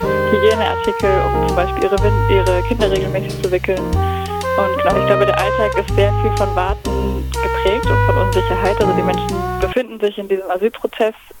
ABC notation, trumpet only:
X:1
M:4/4
L:1/8
Q:"Swing" 1/4=123
K:Fdor
V:1 name="Trumpet"
c2 B2 A2 G2 | B3 z4 z | G A c d e2 c B | A4 z2 B2 |
_c2 B2 A2 _G2 |]